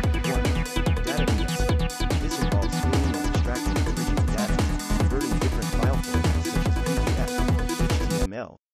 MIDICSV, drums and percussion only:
0, 0, Header, 1, 2, 480
1, 0, Start_track
1, 0, Tempo, 413793
1, 41, Time_signature, 4, 2, 24, 8
1, 9580, End_track
2, 0, Start_track
2, 0, Title_t, "Drums"
2, 41, Note_on_c, 9, 36, 127
2, 41, Note_on_c, 9, 42, 83
2, 157, Note_off_c, 9, 36, 0
2, 157, Note_off_c, 9, 42, 0
2, 161, Note_on_c, 9, 42, 54
2, 277, Note_off_c, 9, 42, 0
2, 281, Note_on_c, 9, 37, 74
2, 281, Note_on_c, 9, 46, 111
2, 397, Note_off_c, 9, 37, 0
2, 397, Note_off_c, 9, 46, 0
2, 401, Note_on_c, 9, 42, 55
2, 517, Note_off_c, 9, 42, 0
2, 521, Note_on_c, 9, 36, 123
2, 521, Note_on_c, 9, 38, 127
2, 521, Note_on_c, 9, 42, 83
2, 637, Note_off_c, 9, 36, 0
2, 637, Note_off_c, 9, 38, 0
2, 637, Note_off_c, 9, 42, 0
2, 640, Note_on_c, 9, 42, 54
2, 756, Note_off_c, 9, 42, 0
2, 760, Note_on_c, 9, 37, 43
2, 760, Note_on_c, 9, 46, 118
2, 876, Note_off_c, 9, 37, 0
2, 876, Note_off_c, 9, 46, 0
2, 880, Note_on_c, 9, 42, 54
2, 996, Note_off_c, 9, 42, 0
2, 1001, Note_on_c, 9, 36, 123
2, 1001, Note_on_c, 9, 42, 80
2, 1117, Note_off_c, 9, 36, 0
2, 1117, Note_off_c, 9, 42, 0
2, 1120, Note_on_c, 9, 37, 76
2, 1120, Note_on_c, 9, 42, 52
2, 1236, Note_off_c, 9, 37, 0
2, 1236, Note_off_c, 9, 42, 0
2, 1240, Note_on_c, 9, 46, 112
2, 1356, Note_off_c, 9, 46, 0
2, 1360, Note_on_c, 9, 42, 55
2, 1476, Note_off_c, 9, 42, 0
2, 1480, Note_on_c, 9, 38, 127
2, 1480, Note_on_c, 9, 42, 83
2, 1481, Note_on_c, 9, 36, 127
2, 1596, Note_off_c, 9, 38, 0
2, 1596, Note_off_c, 9, 42, 0
2, 1597, Note_off_c, 9, 36, 0
2, 1601, Note_on_c, 9, 37, 39
2, 1601, Note_on_c, 9, 42, 57
2, 1717, Note_off_c, 9, 37, 0
2, 1717, Note_off_c, 9, 42, 0
2, 1720, Note_on_c, 9, 46, 114
2, 1836, Note_off_c, 9, 46, 0
2, 1840, Note_on_c, 9, 46, 65
2, 1956, Note_off_c, 9, 46, 0
2, 1960, Note_on_c, 9, 37, 77
2, 1960, Note_on_c, 9, 42, 81
2, 1961, Note_on_c, 9, 36, 126
2, 2076, Note_off_c, 9, 37, 0
2, 2076, Note_off_c, 9, 42, 0
2, 2077, Note_off_c, 9, 36, 0
2, 2080, Note_on_c, 9, 42, 53
2, 2196, Note_off_c, 9, 42, 0
2, 2200, Note_on_c, 9, 46, 109
2, 2316, Note_off_c, 9, 46, 0
2, 2321, Note_on_c, 9, 42, 55
2, 2437, Note_off_c, 9, 42, 0
2, 2441, Note_on_c, 9, 36, 127
2, 2441, Note_on_c, 9, 37, 40
2, 2441, Note_on_c, 9, 38, 125
2, 2441, Note_on_c, 9, 42, 80
2, 2557, Note_off_c, 9, 36, 0
2, 2557, Note_off_c, 9, 37, 0
2, 2557, Note_off_c, 9, 38, 0
2, 2557, Note_off_c, 9, 42, 0
2, 2561, Note_on_c, 9, 42, 50
2, 2677, Note_off_c, 9, 42, 0
2, 2681, Note_on_c, 9, 46, 118
2, 2797, Note_off_c, 9, 46, 0
2, 2801, Note_on_c, 9, 37, 80
2, 2801, Note_on_c, 9, 42, 52
2, 2917, Note_off_c, 9, 37, 0
2, 2917, Note_off_c, 9, 42, 0
2, 2921, Note_on_c, 9, 36, 127
2, 2921, Note_on_c, 9, 42, 77
2, 3037, Note_off_c, 9, 36, 0
2, 3037, Note_off_c, 9, 42, 0
2, 3041, Note_on_c, 9, 42, 51
2, 3157, Note_off_c, 9, 42, 0
2, 3161, Note_on_c, 9, 46, 116
2, 3277, Note_off_c, 9, 46, 0
2, 3281, Note_on_c, 9, 37, 39
2, 3281, Note_on_c, 9, 42, 53
2, 3397, Note_off_c, 9, 37, 0
2, 3397, Note_off_c, 9, 42, 0
2, 3401, Note_on_c, 9, 36, 127
2, 3401, Note_on_c, 9, 38, 127
2, 3401, Note_on_c, 9, 46, 70
2, 3517, Note_off_c, 9, 36, 0
2, 3517, Note_off_c, 9, 38, 0
2, 3517, Note_off_c, 9, 46, 0
2, 3521, Note_on_c, 9, 42, 55
2, 3637, Note_off_c, 9, 42, 0
2, 3641, Note_on_c, 9, 37, 83
2, 3641, Note_on_c, 9, 46, 122
2, 3757, Note_off_c, 9, 37, 0
2, 3757, Note_off_c, 9, 46, 0
2, 3761, Note_on_c, 9, 42, 53
2, 3877, Note_off_c, 9, 42, 0
2, 3881, Note_on_c, 9, 36, 127
2, 3881, Note_on_c, 9, 42, 75
2, 3997, Note_off_c, 9, 36, 0
2, 3997, Note_off_c, 9, 42, 0
2, 4001, Note_on_c, 9, 42, 49
2, 4117, Note_off_c, 9, 42, 0
2, 4121, Note_on_c, 9, 37, 41
2, 4121, Note_on_c, 9, 46, 110
2, 4237, Note_off_c, 9, 37, 0
2, 4237, Note_off_c, 9, 46, 0
2, 4241, Note_on_c, 9, 42, 53
2, 4357, Note_off_c, 9, 42, 0
2, 4361, Note_on_c, 9, 36, 127
2, 4361, Note_on_c, 9, 38, 121
2, 4361, Note_on_c, 9, 42, 81
2, 4477, Note_off_c, 9, 36, 0
2, 4477, Note_off_c, 9, 38, 0
2, 4477, Note_off_c, 9, 42, 0
2, 4481, Note_on_c, 9, 37, 81
2, 4481, Note_on_c, 9, 42, 52
2, 4597, Note_off_c, 9, 37, 0
2, 4597, Note_off_c, 9, 42, 0
2, 4601, Note_on_c, 9, 46, 117
2, 4717, Note_off_c, 9, 46, 0
2, 4721, Note_on_c, 9, 42, 51
2, 4837, Note_off_c, 9, 42, 0
2, 4841, Note_on_c, 9, 36, 127
2, 4841, Note_on_c, 9, 42, 74
2, 4957, Note_off_c, 9, 36, 0
2, 4957, Note_off_c, 9, 42, 0
2, 4961, Note_on_c, 9, 37, 42
2, 4961, Note_on_c, 9, 42, 51
2, 5077, Note_off_c, 9, 37, 0
2, 5077, Note_off_c, 9, 42, 0
2, 5081, Note_on_c, 9, 46, 116
2, 5197, Note_off_c, 9, 46, 0
2, 5201, Note_on_c, 9, 42, 52
2, 5317, Note_off_c, 9, 42, 0
2, 5321, Note_on_c, 9, 36, 127
2, 5321, Note_on_c, 9, 37, 86
2, 5321, Note_on_c, 9, 38, 124
2, 5321, Note_on_c, 9, 42, 80
2, 5437, Note_off_c, 9, 36, 0
2, 5437, Note_off_c, 9, 37, 0
2, 5437, Note_off_c, 9, 38, 0
2, 5437, Note_off_c, 9, 42, 0
2, 5441, Note_on_c, 9, 42, 53
2, 5557, Note_off_c, 9, 42, 0
2, 5561, Note_on_c, 9, 46, 116
2, 5677, Note_off_c, 9, 46, 0
2, 5681, Note_on_c, 9, 46, 63
2, 5797, Note_off_c, 9, 46, 0
2, 5801, Note_on_c, 9, 36, 124
2, 5801, Note_on_c, 9, 42, 78
2, 5917, Note_off_c, 9, 36, 0
2, 5917, Note_off_c, 9, 42, 0
2, 5921, Note_on_c, 9, 37, 41
2, 5921, Note_on_c, 9, 42, 53
2, 6037, Note_off_c, 9, 37, 0
2, 6037, Note_off_c, 9, 42, 0
2, 6041, Note_on_c, 9, 46, 105
2, 6041, Note_on_c, 9, 51, 80
2, 6157, Note_off_c, 9, 46, 0
2, 6157, Note_off_c, 9, 51, 0
2, 6161, Note_on_c, 9, 42, 50
2, 6277, Note_off_c, 9, 42, 0
2, 6281, Note_on_c, 9, 36, 127
2, 6281, Note_on_c, 9, 37, 87
2, 6281, Note_on_c, 9, 38, 121
2, 6281, Note_on_c, 9, 42, 81
2, 6397, Note_off_c, 9, 36, 0
2, 6397, Note_off_c, 9, 37, 0
2, 6397, Note_off_c, 9, 38, 0
2, 6397, Note_off_c, 9, 42, 0
2, 6401, Note_on_c, 9, 42, 52
2, 6517, Note_off_c, 9, 42, 0
2, 6521, Note_on_c, 9, 46, 113
2, 6521, Note_on_c, 9, 51, 85
2, 6637, Note_off_c, 9, 46, 0
2, 6637, Note_off_c, 9, 51, 0
2, 6641, Note_on_c, 9, 42, 50
2, 6757, Note_off_c, 9, 42, 0
2, 6761, Note_on_c, 9, 36, 121
2, 6761, Note_on_c, 9, 37, 41
2, 6761, Note_on_c, 9, 42, 75
2, 6877, Note_off_c, 9, 36, 0
2, 6877, Note_off_c, 9, 37, 0
2, 6877, Note_off_c, 9, 42, 0
2, 6881, Note_on_c, 9, 42, 52
2, 6997, Note_off_c, 9, 42, 0
2, 7001, Note_on_c, 9, 46, 113
2, 7001, Note_on_c, 9, 51, 84
2, 7117, Note_off_c, 9, 46, 0
2, 7117, Note_off_c, 9, 51, 0
2, 7121, Note_on_c, 9, 37, 82
2, 7121, Note_on_c, 9, 42, 52
2, 7237, Note_off_c, 9, 37, 0
2, 7237, Note_off_c, 9, 42, 0
2, 7241, Note_on_c, 9, 36, 124
2, 7241, Note_on_c, 9, 38, 118
2, 7241, Note_on_c, 9, 46, 64
2, 7357, Note_off_c, 9, 36, 0
2, 7357, Note_off_c, 9, 38, 0
2, 7357, Note_off_c, 9, 46, 0
2, 7361, Note_on_c, 9, 42, 54
2, 7477, Note_off_c, 9, 42, 0
2, 7481, Note_on_c, 9, 46, 116
2, 7481, Note_on_c, 9, 51, 86
2, 7597, Note_off_c, 9, 46, 0
2, 7597, Note_off_c, 9, 51, 0
2, 7601, Note_on_c, 9, 37, 41
2, 7601, Note_on_c, 9, 42, 52
2, 7717, Note_off_c, 9, 37, 0
2, 7717, Note_off_c, 9, 42, 0
2, 7721, Note_on_c, 9, 36, 120
2, 7721, Note_on_c, 9, 42, 85
2, 7837, Note_off_c, 9, 36, 0
2, 7837, Note_off_c, 9, 42, 0
2, 7841, Note_on_c, 9, 42, 53
2, 7957, Note_off_c, 9, 42, 0
2, 7961, Note_on_c, 9, 37, 82
2, 7961, Note_on_c, 9, 46, 101
2, 7961, Note_on_c, 9, 51, 78
2, 8077, Note_off_c, 9, 37, 0
2, 8077, Note_off_c, 9, 46, 0
2, 8077, Note_off_c, 9, 51, 0
2, 8081, Note_on_c, 9, 42, 55
2, 8197, Note_off_c, 9, 42, 0
2, 8201, Note_on_c, 9, 36, 115
2, 8201, Note_on_c, 9, 38, 116
2, 8201, Note_on_c, 9, 42, 83
2, 8317, Note_off_c, 9, 36, 0
2, 8317, Note_off_c, 9, 38, 0
2, 8317, Note_off_c, 9, 42, 0
2, 8321, Note_on_c, 9, 42, 53
2, 8437, Note_off_c, 9, 42, 0
2, 8441, Note_on_c, 9, 37, 46
2, 8441, Note_on_c, 9, 46, 110
2, 8441, Note_on_c, 9, 51, 86
2, 8557, Note_off_c, 9, 37, 0
2, 8557, Note_off_c, 9, 46, 0
2, 8557, Note_off_c, 9, 51, 0
2, 8561, Note_on_c, 9, 42, 52
2, 8677, Note_off_c, 9, 42, 0
2, 8681, Note_on_c, 9, 36, 118
2, 8681, Note_on_c, 9, 42, 78
2, 8797, Note_off_c, 9, 36, 0
2, 8797, Note_off_c, 9, 42, 0
2, 8801, Note_on_c, 9, 37, 83
2, 8801, Note_on_c, 9, 42, 52
2, 8917, Note_off_c, 9, 37, 0
2, 8917, Note_off_c, 9, 42, 0
2, 8921, Note_on_c, 9, 46, 107
2, 8921, Note_on_c, 9, 51, 87
2, 9037, Note_off_c, 9, 46, 0
2, 9037, Note_off_c, 9, 51, 0
2, 9041, Note_on_c, 9, 42, 53
2, 9157, Note_off_c, 9, 42, 0
2, 9161, Note_on_c, 9, 36, 117
2, 9161, Note_on_c, 9, 38, 122
2, 9161, Note_on_c, 9, 42, 86
2, 9277, Note_off_c, 9, 36, 0
2, 9277, Note_off_c, 9, 38, 0
2, 9277, Note_off_c, 9, 42, 0
2, 9282, Note_on_c, 9, 37, 42
2, 9282, Note_on_c, 9, 42, 54
2, 9398, Note_off_c, 9, 37, 0
2, 9398, Note_off_c, 9, 42, 0
2, 9401, Note_on_c, 9, 46, 110
2, 9401, Note_on_c, 9, 51, 88
2, 9517, Note_off_c, 9, 46, 0
2, 9517, Note_off_c, 9, 51, 0
2, 9521, Note_on_c, 9, 46, 58
2, 9580, Note_off_c, 9, 46, 0
2, 9580, End_track
0, 0, End_of_file